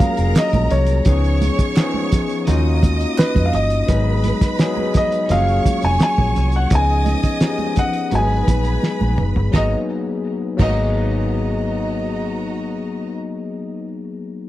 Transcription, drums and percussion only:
0.00 kick, closed hi-hat, high conga
0.17 closed hi-hat
0.35 snare, clap, closed hi-hat
0.53 kick, closed hi-hat, high conga
0.70 closed hi-hat, muted conga, low conga
0.86 closed hi-hat
1.05 kick, closed hi-hat, muted conga
1.24 closed hi-hat
1.42 closed hi-hat, muted conga, high conga
1.59 kick, closed hi-hat
1.76 snare, clap, closed hi-hat, muted conga
1.94 high conga
2.12 kick, closed hi-hat, muted conga, low conga
2.29 closed hi-hat
2.47 snare, closed hi-hat, muted conga, high conga, low conga
2.83 kick, closed hi-hat, muted conga, high conga
3.00 closed hi-hat
3.18 snare, clap, closed hi-hat, muted conga
3.35 kick, closed hi-hat, high conga
3.53 closed hi-hat, muted conga, low conga
3.70 closed hi-hat
3.88 kick, closed hi-hat, muted conga
4.24 closed hi-hat, muted conga, high conga
4.41 kick, snare, closed hi-hat
4.59 snare, closed hi-hat, muted conga
4.78 high conga
4.94 kick, closed hi-hat, muted conga, low conga
5.12 closed hi-hat
5.29 snare, closed hi-hat, high conga, low conga
5.48 closed hi-hat
5.66 kick, closed hi-hat, high conga
5.82 closed hi-hat
6.00 snare, closed hi-hat, muted conga
6.18 kick, high conga
6.35 closed hi-hat, low conga
6.52 closed hi-hat
6.70 kick, closed hi-hat, muted conga
7.06 closed hi-hat, muted conga, high conga
7.23 kick, closed hi-hat
7.40 snare, closed hi-hat
7.58 closed hi-hat, high conga
7.76 kick, closed hi-hat, muted conga, low conga
7.93 closed hi-hat
8.11 closed hi-hat, muted conga, high conga, low conga
8.48 kick, closed hi-hat, muted conga, high conga
8.64 closed hi-hat
8.83 snare, muted conga
9.01 high conga
9.18 mid tom, muted conga, low conga
9.36 floor tom
9.54 kick, snare, high conga
10.59 kick, crash, high conga

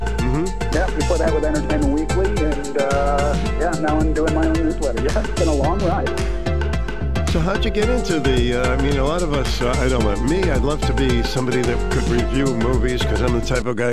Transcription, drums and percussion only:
0.07 cross-stick, shaker
0.19 kick, low conga, shaker
0.34 low bongo, shaker
0.46 shaker
0.61 cross-stick, high bongo, low bongo, shaker
0.73 kick, clap, high bongo, shaker
0.88 cross-stick, low bongo, shaker
1.00 open hi-hat, shaker
1.16 shaker
1.28 kick, low conga, shaker
1.43 shaker
1.55 low conga, shaker
1.70 cross-stick, shaker
1.82 kick, high bongo, shaker
1.97 shaker
2.10 shaker
2.25 cross-stick, shaker
2.37 kick, low conga, shaker
2.52 cross-stick, low bongo, shaker
2.64 shaker
2.79 high bongo, low bongo, shaker
2.91 kick, snare, clap, high bongo, shaker
3.06 low bongo, shaker
3.18 cross-stick, open hi-hat, shaker
3.34 snare, shaker
3.46 kick, low conga, shaker
3.61 shaker
3.73 low conga, shaker
3.88 cross-stick, shaker
4.00 kick, high bongo, shaker
4.16 shaker
4.28 cross-stick, shaker
4.43 cross-stick, shaker
4.55 kick, low conga, shaker
4.70 low bongo, shaker
4.83 shaker
4.97 cross-stick, high bongo, low bongo, shaker
5.10 kick, clap, high bongo, shaker
5.24 cross-stick, low bongo, shaker
5.37 open hi-hat, shaker
5.52 shaker
5.64 kick, low conga
5.80 snare
5.92 low conga
6.07 cross-stick
6.18 kick, clap, high bongo
6.61 cross-stick
6.73 kick, low conga
6.88 cross-stick, low bongo
7.16 high bongo, low bongo
7.28 kick, snare, clap, high bongo
7.43 low bongo
7.55 kick, cross-stick
7.82 kick, low conga, shaker
7.98 shaker
8.10 low conga, shaker
8.25 cross-stick, shaker
8.37 kick, high bongo, shaker
8.52 shaker
8.64 cross-stick, shaker
8.79 cross-stick, shaker
8.91 kick, low conga, shaker
9.06 low bongo, shaker
9.19 shaker
9.34 cross-stick, high bongo, low bongo, shaker
9.46 kick, clap, high bongo, shaker
9.61 cross-stick, low bongo, shaker
9.73 open hi-hat, shaker
9.89 shaker
10.01 kick, low conga, shaker
10.16 shaker
10.28 low conga, shaker
10.43 cross-stick, shaker
10.55 kick, high bongo, shaker
10.70 shaker
10.83 shaker
10.98 cross-stick, shaker
11.10 kick, low conga, shaker
11.25 cross-stick, low bongo, shaker
11.37 shaker
11.52 high bongo, low bongo, shaker
11.64 kick, snare, clap, high bongo, shaker
11.79 low bongo, shaker
11.91 cross-stick, open hi-hat, shaker
12.06 snare, shaker
12.19 kick, low conga, shaker
12.34 shaker
12.46 low conga, shaker
12.61 cross-stick, shaker
12.73 kick, high bongo, shaker
12.88 shaker
13.01 cross-stick, shaker
13.16 cross-stick, shaker
13.28 kick, low conga, shaker
13.43 low bongo, shaker
13.55 shaker

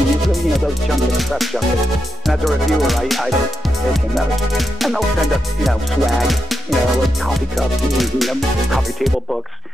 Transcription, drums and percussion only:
0.13 closed hi-hat
0.25 kick
0.34 open hi-hat
0.55 kick, closed hi-hat
0.77 closed hi-hat
0.98 closed hi-hat
1.10 closed hi-hat
1.15 closed hi-hat
1.19 kick, snare, closed hi-hat
1.23 closed hi-hat
1.27 closed hi-hat
1.41 snare, closed hi-hat
1.62 closed hi-hat
1.83 closed hi-hat
1.95 kick
2.05 open hi-hat
2.26 kick, closed hi-hat
2.47 closed hi-hat
2.68 closed hi-hat
2.80 closed hi-hat
2.85 closed hi-hat
2.90 kick, snare, closed hi-hat
2.93 closed hi-hat
2.97 closed hi-hat
3.11 snare, closed hi-hat
3.32 closed hi-hat
3.53 closed hi-hat
3.65 kick
3.75 open hi-hat
3.96 kick, closed hi-hat
4.17 closed hi-hat
4.38 closed hi-hat
4.50 closed hi-hat
4.55 closed hi-hat
4.60 kick, snare, closed hi-hat
4.64 closed hi-hat
4.67 closed hi-hat
4.81 snare, closed hi-hat
5.02 closed hi-hat
5.23 closed hi-hat
5.35 kick
5.45 open hi-hat
5.66 kick, closed hi-hat
5.87 closed hi-hat
6.09 closed hi-hat
6.20 closed hi-hat
6.25 closed hi-hat
6.30 kick, snare, closed hi-hat
6.34 closed hi-hat
6.37 closed hi-hat
6.51 snare, closed hi-hat
6.72 closed hi-hat
6.94 closed hi-hat
7.06 kick
7.15 open hi-hat
7.36 kick, closed hi-hat
7.57 closed hi-hat
7.79 closed hi-hat
7.91 closed hi-hat
7.95 closed hi-hat
8.00 kick, snare, closed hi-hat
8.04 closed hi-hat
8.07 closed hi-hat
8.21 snare, closed hi-hat
8.43 closed hi-hat
8.64 closed hi-hat
8.76 kick
8.85 open hi-hat
9.06 kick, closed hi-hat

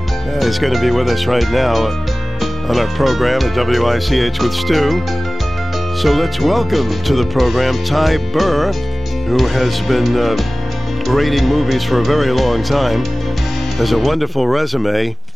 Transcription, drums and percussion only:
0.08 kick, closed hi-hat
0.40 snare, closed hi-hat, shaker
0.75 closed hi-hat
0.91 shaker
1.07 closed hi-hat
1.25 shaker
1.41 kick, closed hi-hat, shaker
1.75 closed hi-hat
1.91 shaker
2.08 kick, closed hi-hat
2.39 snare, closed hi-hat, shaker
2.75 closed hi-hat
2.90 shaker
3.08 closed hi-hat
3.24 shaker
3.41 kick, closed hi-hat, shaker
3.74 closed hi-hat, shaker
3.91 shaker
4.07 kick, closed hi-hat
4.40 snare, closed hi-hat, shaker
4.74 closed hi-hat
4.89 shaker
5.07 closed hi-hat
5.24 shaker
5.39 kick, closed hi-hat, shaker
5.74 closed hi-hat
5.89 shaker
6.07 kick, closed hi-hat
6.40 high tom, shaker
6.57 high tom
6.73 snare, shaker
6.89 snare, shaker
7.05 floor tom, shaker
7.23 floor tom
7.40 kick, crash
7.73 closed hi-hat
8.06 kick, closed hi-hat
8.40 snare, closed hi-hat
8.73 closed hi-hat
9.06 closed hi-hat
9.39 kick, crash
9.73 ride
10.06 ride
10.38 kick, snare, ride
10.72 ride
11.05 ride
11.38 kick, ride
11.71 ride
12.05 ride
12.38 kick, snare, ride
12.71 ride
13.05 ride
13.37 kick, crash
13.71 ride
14.05 ride

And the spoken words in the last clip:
uh, is going to be with us right now on our program at WICH with Stu. So let's welcome to the program Ty Burr, who has been uh, rating movies for a very long time, has a wonderful resume,